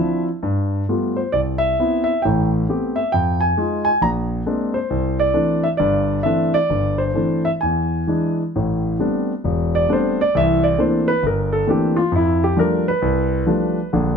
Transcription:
grand piano
Already playing: F3 C4 D4 E4 E5
0.43 G2
0.89 G3 A3 B3 F4
1.16 C5
1.32 C2 D5
1.58 E5
1.79 B3 C4 E4
2.04 E5
2.22 A1 A2 G5
2.69 A3 B3 C4 G4
2.96 E5
3.12 F2 G5
3.40 G#5
3.57 G#3 D#4 F4
3.85 G#5
4.01 A#1 A#5
4.46 G#3 A#3 C4 D4
4.74 C5
4.90 C2
5.19 D5
5.33 E3 A3 C4 D4
5.64 E5
5.77 G1 G2 D5
6.23 E3 A3 C4 D4 E5
6.54 D5
6.70 G1 G2
6.98 C5
7.14 E3 A3 C4 D4
7.45 E5
7.61 E2 G#5
8.07 E3 G#3 D4
8.55 A1 A2
8.99 G3 A3 B3 C4 D4
9.44 E1
9.75 D5
9.89 G3 A3 B3 C4 D4 C5
10.21 D5
10.35 C2 E3 E5
10.64 D5
10.78 E3 A3 A#3 C4 D4 C5
11.08 B4
11.23 G1 A#4
11.53 A4
11.67 E3 A3 A#3 C4 D4 G4
11.96 F4
12.12 F2
12.16 E4
12.44 G4
12.57 F3 G3 A3 D4 A#4
12.88 B4
13.02 C2
13.46 F3 G3 A3 D4
13.93 A#1 D3

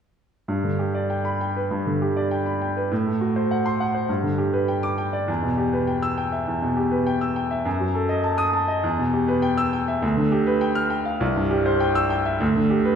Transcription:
grand piano
0.48 G2
0.64 D3
0.79 G4
0.95 D5
1.10 G5
1.25 B5
1.41 G5
1.56 B4
1.71 G2
1.87 D3
2.02 G4
2.17 D5
2.31 G5
2.46 B5
2.62 G5
2.77 B4
2.91 A2
3.06 A3
3.21 F#4
3.36 C5
3.51 F#5
3.66 C6
3.80 F#5
3.95 C5
4.09 G2
4.23 D3
4.38 G4
4.53 B4
4.68 G5
4.83 D6
4.98 G5
5.13 D5
5.28 E2
5.43 B2
5.58 G4
5.73 B4
5.87 G5
6.03 E6
6.18 G5
6.32 E5
6.47 E2
6.62 B2
6.77 G4
6.91 B4
7.07 G5
7.21 E6
7.36 G5
7.51 E5
7.65 F#2
7.80 F#3
7.95 A4
8.09 D#5
8.24 A5
8.38 D#6
8.53 A5
8.68 D#5
8.84 E2
8.99 B2
9.13 G4
9.28 B4
9.42 G5
9.58 E6
9.73 G5
9.88 E5
10.02 D2
10.17 D3
10.32 G4
10.47 B4
10.61 G5
10.75 F6
10.90 G5
11.05 F5
11.20 C2
11.36 G2
11.51 G4
11.66 C5
11.80 G5
11.95 E6
12.10 G5
12.25 E5
12.40 D2
12.55 D3
12.70 G4
12.85 B4

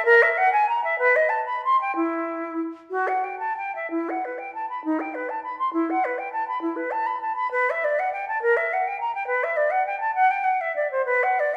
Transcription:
flute
0.05 A#4
0.22 E5
0.37 F#5
0.52 G#5
0.69 A#5
0.84 E5
0.98 B4
1.16 D#5
1.29 A5
1.45 B5
1.64 C6
1.81 G5
1.95 E4
2.90 F#4
3.07 F#5
3.24 G5
3.39 A5
3.57 G5
3.75 E5
3.90 E4
4.09 F#5
4.24 B4
4.38 G5
4.54 A5
4.69 B5
4.84 D#4
5.00 G5
5.14 B4
5.29 A5
5.43 B5
5.59 C6
5.73 E4
5.90 F#5
6.04 B4
6.18 G5
6.32 A5
6.48 B5
6.61 E4
6.76 B4
6.91 A5
7.06 B5
7.21 A5
7.36 B5
7.51 B4
7.70 E5
7.84 D5
7.99 F#5
8.12 G5
8.28 A5
8.42 A#4
8.56 E5
8.73 F#5
8.87 G5
9.00 A#5
9.14 G5
9.27 B4
9.43 E5
9.56 D5
9.70 F#5
9.86 G5
10.00 A5
10.14 F#5
10.30 G5
10.44 F#5
10.61 E5
10.76 D5
10.91 C5
11.05 B4
11.23 F#5
11.39 D5

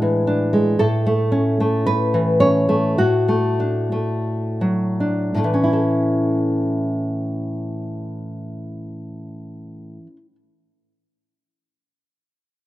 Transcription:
nylon-string guitar
Already playing: A2 G#3 D4 E4
0.02 E3
0.27 D4
0.53 G#3
0.79 A2 A4
1.06 A3
1.32 C#4
1.60 A3
1.86 B4
2.14 E3
2.40 C#4 C#5
2.69 A3
2.98 A2 F#4
3.28 A3
3.60 D4
3.92 A3
4.61 F#3
5.00 D4
5.34 A2 A3
5.44 E3
5.54 C#4
5.64 E4
5.73 A4

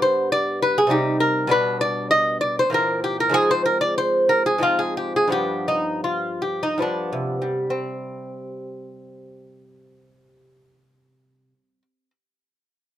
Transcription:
lute
Already playing: G2 G3 B3
0.02 C5
0.32 D5
0.62 B4
0.78 G#4
0.87 C3 G3 D#4 G4
1.20 A#4
1.47 B2 G3 D4 B4
1.81 D5
2.11 D#5
2.41 D5
2.59 C5
2.70 A#2 E3 C4
2.74 A#4
3.04 G4
3.20 A#4
3.29 G#2 F3 C4
3.34 G#4
3.51 C5
3.66 A#4
3.81 D5
3.98 C5
4.29 A#4
4.46 G#4
4.58 G#2 F3 C4
4.63 F4
4.79 G#4
4.97 G4
5.16 G#4
5.28 G2 F3 B3
5.32 G4
5.68 D#4
6.04 F4
6.42 G4
6.63 D#4
6.78 G2 F3 B3
6.82 D4
7.13 C3
7.42 G3
7.70 C4

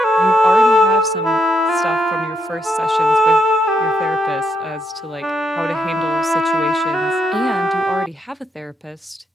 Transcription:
cor anglais
0.04 A4
1.25 E4
1.69 F4
2.66 A4
3.67 G4
5.22 D4
5.74 E4
6.94 F#4
7.33 G4

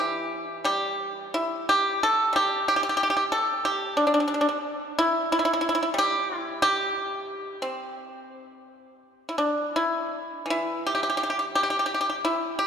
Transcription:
pipa
Already playing: E3
0.00 G4
0.64 G3 G4
1.34 E4
1.69 G4
2.03 A4
2.33 G3 G4
2.68 G4
2.76 G4
2.83 G4
2.89 G4
2.97 G4
3.03 G4
3.10 G4
3.17 G4
3.32 A4
3.65 G4
3.97 D4
4.07 D4
4.14 D4
4.20 D4
4.28 D4
4.34 D4
4.41 D4
4.49 D4
4.99 E4
5.32 E4
5.39 E4
5.45 E4
5.53 E4
5.61 E4
5.69 E4
5.75 E4
5.83 E4
5.94 G3
5.98 G4
6.38 E4
6.62 G4
7.62 C4
9.29 E4
9.38 D4
9.76 E4
10.46 E3
10.50 E4
10.87 G4
10.95 G4
11.03 G4
11.10 G4
11.17 G4
11.23 G4
11.30 G4
11.39 G4
11.55 G4
11.63 G4
11.70 G4
11.79 G4
11.86 G4
11.94 G4
12.01 G4
12.10 G4
12.25 E4
12.59 G4

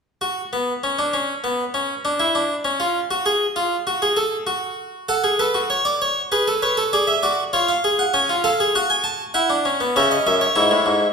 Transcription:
harpsichord
0.21 F#4
0.53 B3
0.84 C#4
0.99 D4
1.13 C#4
1.44 B3
1.74 C#4
2.05 D4
2.20 E4
2.35 D4
2.65 C#4
2.80 F4
3.11 F#4
3.26 G#4
3.56 F4
3.87 F#4
4.02 G#4
4.17 A4
4.47 F#4
5.09 A4 F#5
5.24 G#4
5.39 A4 B4
5.54 F#4
5.70 C#5
5.85 D5
6.02 C#5
6.32 G#4 B4
6.48 A4
6.62 B4 C#5
6.77 A4
6.93 G#4 D5
7.07 E5
7.23 F#4 D5
7.53 F4 C#5
7.68 F5
7.84 G#4
7.99 F#5
8.14 C#4 G#5
8.29 F4
8.44 A4 F5
8.60 G#4
8.75 F#4 F#5
8.90 G#5
9.04 A5
9.34 E4 F#5
9.50 D4
9.65 C#4
9.80 B3
9.96 C#3 C#4 E5
10.11 D#5
10.27 F#2 E5
10.41 C#5
10.56 G#2 E4
10.71 A2
10.86 G#2

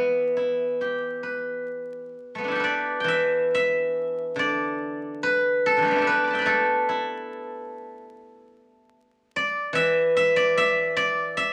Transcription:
guzheng
Already playing: E3 B3 D5 E5
0.37 E4
0.81 G4
1.23 B4
2.35 A3 B3
2.44 D4
2.48 E4 G4
2.55 A4
2.60 B4 D5
3.00 E3 G5
3.08 E5
3.55 E5
4.36 D3 D5
5.23 B4
5.66 A4
5.77 D3 E3
5.82 G3 A3
5.88 B3 D4
5.96 E4 G4
6.02 A4
6.07 B4
6.24 B5 D6
6.30 G5 A5
6.35 D5 E5
6.41 B4
6.46 A3 A4
6.89 E4
9.36 D5
9.73 E3 E5
10.17 E5
10.36 D5
10.57 E5
10.97 D5
11.37 E5

